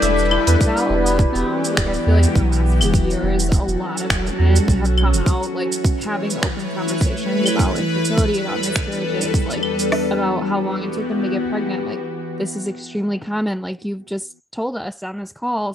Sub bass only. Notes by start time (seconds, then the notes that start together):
0.02 E1
0.47 E2
0.90 E1
1.35 E1
1.77 D1
2.06 E2
2.36 B1
2.81 E1
3.23 E1
3.67 E1
4.10 E1
4.39 E2
4.68 B1
5.13 E1